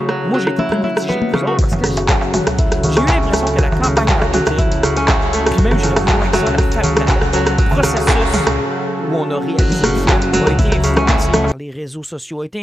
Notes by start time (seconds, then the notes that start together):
Already playing: C#3 F#3 A3 C#4 E4 F#4 C#5
0.09 F#3, cross-stick
0.34 F#3
0.47 cross-stick
0.58 E4, high conga, low conga
0.72 cross-stick, high conga
0.83 E4, high conga
0.97 cross-stick
1.09 B3, low conga
1.22 high conga
1.34 C#3, cross-stick, low conga
1.47 F#4
1.59 F#1 F#3 C#4 F#4 A4, kick, closed hi-hat, shaker
1.72 mid tom, darbuka ka, darbuka dum, shaker
1.84 C#3, cross-stick, open hi-hat, shaker
1.97 closed hi-hat, darbuka tek, shaker
2.09 F#3, kick, cross-stick, clap, closed hi-hat, shaker
2.21 darbuka ka, darbuka tek, shaker
2.34 F#3, mid tom, open hi-hat, darbuka ka, shaker
2.47 C#2, cross-stick, closed hi-hat, darbuka tek, shaker
2.58 E4, kick, closed hi-hat, shaker
2.71 cross-stick, closed hi-hat, shaker
2.83 C#3, open hi-hat, darbuka dum, shaker
2.97 C#4, cross-stick, closed hi-hat, shaker
3.08 E4, kick, clap, closed hi-hat, shaker
3.23 shaker
3.33 A3, cross-stick, open hi-hat, shaker
3.47 closed hi-hat, shaker
3.59 F#3, kick, cross-stick, closed hi-hat, shaker
3.72 darbuka ka, darbuka dum, shaker
3.84 C#3, open hi-hat, shaker
3.97 cross-stick, closed hi-hat, darbuka tek, shaker
4.08 F#3, kick, clap, closed hi-hat, shaker
4.22 cross-stick, darbuka ka, darbuka tek, shaker
4.34 F#3, mid tom, open hi-hat, darbuka ka, shaker
4.46 C#2, cross-stick, closed hi-hat, darbuka tek, shaker
4.58 E4, kick, closed hi-hat, shaker
4.72 closed hi-hat, shaker
4.83 C#3, cross-stick, open hi-hat, darbuka tek, shaker
4.97 C#4, closed hi-hat, shaker
5.08 E4, kick, cross-stick, clap, closed hi-hat, shaker
5.22 shaker
5.33 A3, open hi-hat, shaker
5.46 cross-stick, closed hi-hat, shaker
5.58 F#1 F#3, kick, closed hi-hat, shaker
5.71 cross-stick, mid tom, darbuka ka, darbuka dum, shaker
5.83 C#3, open hi-hat, shaker
5.96 cross-stick, closed hi-hat, darbuka tek, shaker
6.08 F#3, kick, clap, closed hi-hat, shaker
6.22 darbuka ka, darbuka tek, shaker
6.33 F#3, cross-stick, mid tom, open hi-hat, darbuka ka, shaker
6.47 C#2, closed hi-hat, darbuka tek, shaker
6.58 F#3, kick, cross-stick, closed hi-hat, shaker
6.72 closed hi-hat, shaker
6.83 C#3, open hi-hat, darbuka dum, shaker
6.96 cross-stick, closed hi-hat, shaker
7.08 F#3, kick, clap, closed hi-hat, shaker
7.22 cross-stick, shaker
7.33 F#3, open hi-hat, shaker
7.46 cross-stick, closed hi-hat, shaker
7.58 F#3, kick, closed hi-hat, shaker
7.71 darbuka ka, darbuka dum, shaker
7.83 C#3, cross-stick, open hi-hat, shaker
7.97 closed hi-hat, darbuka tek, shaker
8.08 F#3, kick, cross-stick, clap, closed hi-hat, shaker
8.21 darbuka ka, darbuka tek, shaker
8.33 C#3, mid tom, open hi-hat, darbuka ka, shaker
8.46 C#2, cross-stick, closed hi-hat, darbuka tek, shaker
9.58 F#1 F#3 C#4 F#4 A4, kick, closed hi-hat, crash, shaker
9.70 closed hi-hat, mid tom, low conga, shaker
9.83 C#3, cross-stick, open hi-hat, high conga, shaker
9.97 high conga, shaker
10.08 F#3, kick, cross-stick, clap, closed hi-hat, shaker
10.21 closed hi-hat, shaker
10.33 F#3, mid tom, open hi-hat, shaker
10.46 C#2, cross-stick, closed hi-hat, shaker
10.59 E4, kick, closed hi-hat, high conga, low conga, shaker
10.72 cross-stick, closed hi-hat, shaker
10.84 C#3, open hi-hat, shaker
10.96 C#4, cross-stick, low conga, shaker
11.08 E4, kick, clap, closed hi-hat, high conga, shaker
11.22 closed hi-hat, shaker
11.34 A3, cross-stick, open hi-hat, high conga, low conga, shaker
11.48 shaker